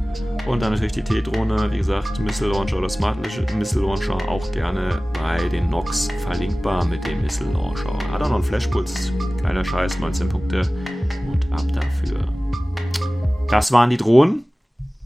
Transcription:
0.00 0.61 F1 medium
0.00 7.54 G#3 medium
0.00 13.63 G#4 medium
0.00 1.47 A#4 medium
0.00 13.63 F5 medium
0.00 13.63 G#5 medium
0.14 1.07 A#4 medium
0.14 shaker medium
0.35 3.73 D#4 medium
0.35 1.25 D#5 medium
0.35 finger snap medium
0.53 4.42 C5 medium
0.63 1.12 D#1 loud
0.63 shaker medium
0.78 kick medium
1.10 1.81 A#1 medium
1.10 kick loud
1.10 claves medium
1.10 shaker medium
1.34 finger snap loud
1.58 claves medium
1.58 shaker medium
1.81 2.52 F1 loud
1.81 kick loud
2.05 claves medium
2.05 shaker medium
2.29 finger snap loud
2.53 3.00 D#1 medium
2.53 3.45 C5 medium
2.53 shaker medium
2.68 kick medium
3.00 kick loud
3.00 shaker medium
3.24 finger snap loud
3.40 kick loud
3.48 finger snap medium
3.48 shaker medium
3.72 4.42 F1 loud
3.72 kick loud
3.96 4.88 G#4 medium
3.96 shaker medium
4.17 7.53 D4 medium
4.17 finger snap loud
4.41 4.92 F1 medium
4.41 12.21 A#4 medium
4.41 shaker medium
4.59 kick medium
4.67 5.59 A#4 medium
4.91 5.61 A#1 medium
4.91 kick loud
4.91 claves medium
4.91 shaker medium
5.15 finger snap loud
5.38 claves soft
5.38 shaker medium
5.62 6.33 F1 medium
5.62 kick loud
5.86 claves medium
5.86 shaker medium
6.02 shaker soft
6.10 finger snap loud
6.34 6.80 F1 medium
6.34 shaker soft
6.49 kick medium
6.49 shaker soft
6.81 kick loud
6.81 shaker medium
7.05 7.31 F1 medium
7.05 7.73 A#4 medium
7.05 finger snap loud
7.21 kick loud
7.29 7.52 G#1 medium
7.29 finger snap medium
7.29 shaker medium
7.53 8.24 F#1 loud
7.53 13.63 C#4 medium
7.53 kick loud
7.76 shaker medium
7.96 11.34 F#3 medium
7.96 finger snap loud
8.01 8.93 F#4 soft
8.24 8.74 C#2 medium
8.24 9.16 F4 medium
8.24 shaker soft
8.40 kick medium
8.72 9.43 A#1 medium
8.72 kick loud
8.72 claves medium
8.72 shaker soft
8.96 finger snap loud
9.20 claves soft
9.20 shaker medium
9.44 10.14 F#1 loud
9.44 kick loud
9.67 claves medium
9.67 shaker medium
9.91 10.83 A#4 medium
9.91 finger snap loud
10.15 10.61 C#2 loud
10.15 shaker medium
10.31 kick medium
10.63 11.54 G#4 medium
10.63 kick loud
10.63 shaker medium
10.86 finger snap loud
11.02 kick medium
11.10 finger snap medium
11.10 shaker medium
11.34 12.05 C#2 loud
11.34 kick loud
11.58 shaker medium
11.63 13.63 G#4 medium
11.73 13.63 C6 medium
11.82 finger snap loud
12.06 12.54 G#1 loud
12.06 shaker medium
12.21 kick medium
12.53 13.23 F2 medium
12.53 kick loud
12.53 claves medium
12.53 shaker medium
12.77 finger snap loud
13.01 13.63 C5 medium
13.01 claves medium
13.01 shaker medium
13.22 13.63 C#2 loud
13.22 13.63 D#5 medium
13.22 kick loud
13.49 13.63 C#5 medium
13.49 claves medium
13.49 shaker medium

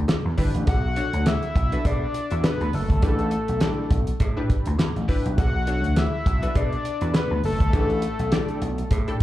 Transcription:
0.08 snare loud
0.08 closed hi-hat medium
0.08 cowbell medium
0.25 0.34 E2 medium
0.37 0.50 G1 medium
0.37 0.67 D4 loud
0.37 0.67 E4 medium
0.37 0.67 G4 medium
0.37 0.67 B4 loud
0.37 kick medium
0.37 open hi-hat medium
0.55 0.64 A1 medium
0.55 closed hi-hat soft
0.67 0.99 B1 loud
0.67 1.29 F#5 loud
0.67 kick loud
0.67 closed hi-hat medium
0.67 cowbell medium
0.96 1.33 D4 medium
0.96 1.33 F#4 medium
0.96 1.33 A4 medium
0.96 1.33 C#5 medium
0.96 closed hi-hat medium
1.13 1.34 D2 medium
1.13 closed hi-hat medium
1.26 1.88 E5 loud
1.26 snare loud
1.26 closed hi-hat loud
1.26 cowbell medium
1.43 closed hi-hat soft
1.56 1.76 B1 loud
1.56 kick loud
1.56 closed hi-hat medium
1.72 2.01 D4 medium
1.72 2.01 F#4 medium
1.72 2.01 A4 medium
1.72 2.01 B4 medium
1.72 closed hi-hat medium
1.85 2.06 B2 loud
1.85 2.44 D5 loud
1.85 kick loud
1.85 closed hi-hat medium
1.85 cowbell medium
2.14 closed hi-hat medium
2.31 2.40 E2 medium
2.31 2.66 D4 medium
2.31 2.66 F#4 medium
2.31 2.66 A4 medium
2.31 2.66 E5 medium
2.31 closed hi-hat soft
2.44 2.76 B4 medium
2.44 snare loud
2.44 closed hi-hat medium
2.44 cowbell medium
2.61 2.70 D2 loud
2.61 closed hi-hat soft
2.73 2.85 F#1 medium
2.73 4.51 A4 medium
2.73 open hi-hat medium
2.90 2.99 G1 loud
2.90 kick medium
2.90 closed hi-hat medium
3.02 3.35 A1 loud
3.02 3.31 D4 medium
3.02 3.32 E4 medium
3.02 3.32 G4 medium
3.02 3.32 B4 medium
3.02 kick loud
3.02 closed hi-hat medium
3.02 cowbell medium
3.19 closed hi-hat soft
3.31 closed hi-hat medium
3.48 3.69 B1 medium
3.48 closed hi-hat soft
3.60 3.98 D4 medium
3.60 3.98 E4 medium
3.60 3.98 G4 medium
3.60 3.98 D5 medium
3.60 snare loud
3.60 closed hi-hat medium
3.60 cowbell medium
3.90 4.11 B1 loud
3.90 kick loud
3.90 closed hi-hat medium
4.07 closed hi-hat medium
4.20 4.41 A2 medium
4.20 kick medium
4.20 closed hi-hat medium
4.20 cowbell medium
4.37 4.72 D4 loud
4.37 4.72 E4 medium
4.37 4.72 G4 medium
4.37 4.72 B4 loud
4.50 kick medium
4.50 closed hi-hat medium
4.66 4.76 D2 medium
4.66 closed hi-hat medium
4.79 4.91 E2 medium
4.79 snare loud
4.79 closed hi-hat medium
4.79 cowbell medium
4.96 5.05 A1 loud
4.96 closed hi-hat soft
5.08 5.37 D4 medium
5.08 5.37 E4 medium
5.08 5.37 G4 medium
5.08 5.37 B4 loud
5.08 kick medium
5.08 open hi-hat medium
5.26 5.34 B1 medium
5.26 closed hi-hat soft
5.38 5.84 B1 medium
5.38 5.99 F#5 loud
5.38 kick loud
5.38 closed hi-hat medium
5.38 cowbell medium
5.67 6.04 D4 medium
5.67 6.04 F#4 medium
5.67 6.04 A4 medium
5.67 6.04 C#5 medium
5.67 closed hi-hat medium
5.84 6.05 D2 medium
5.84 closed hi-hat soft
5.96 6.58 E5 loud
5.96 snare loud
5.96 closed hi-hat loud
5.96 cowbell medium
6.26 6.47 B1 medium
6.26 kick loud
6.26 closed hi-hat medium
6.42 6.71 D4 medium
6.42 6.71 F#4 medium
6.42 6.71 A4 medium
6.42 6.71 B4 medium
6.42 closed hi-hat medium
6.55 6.76 B2 loud
6.55 7.15 D5 loud
6.55 kick medium
6.55 closed hi-hat medium
6.55 cowbell medium
6.73 closed hi-hat soft
6.85 closed hi-hat medium
7.01 7.11 E2 medium
7.01 7.37 D4 medium
7.01 7.37 F#4 medium
7.01 7.37 A4 medium
7.01 7.37 B4 medium
7.01 closed hi-hat soft
7.14 7.43 B4 medium
7.14 snare loud
7.14 closed hi-hat medium
7.14 cowbell medium
7.31 7.40 D2 medium
7.44 7.55 F#1 medium
7.44 9.17 A4 loud
7.44 open hi-hat medium
7.60 7.69 G1 medium
7.60 kick loud
7.60 closed hi-hat medium
7.73 8.05 A1 loud
7.73 8.02 D4 medium
7.73 8.02 E4 medium
7.73 8.03 G4 medium
7.73 8.03 B4 medium
7.73 kick loud
7.73 closed hi-hat medium
7.73 cowbell medium
7.90 closed hi-hat soft
8.02 closed hi-hat medium
8.19 8.40 B1 medium
8.19 closed hi-hat medium
8.32 8.69 D4 loud
8.32 8.69 E4 medium
8.32 8.69 G4 medium
8.32 8.69 D5 loud
8.32 snare loud
8.32 closed hi-hat loud
8.32 cowbell medium
8.48 closed hi-hat soft
8.61 8.82 B1 loud
8.61 closed hi-hat medium
8.78 closed hi-hat soft
8.91 9.11 A2 loud
8.91 kick medium
8.91 closed hi-hat medium
8.91 cowbell medium
9.07 9.23 D4 medium
9.07 9.23 E4 medium
9.07 9.23 G4 medium
9.07 9.23 A4 loud
9.07 closed hi-hat soft

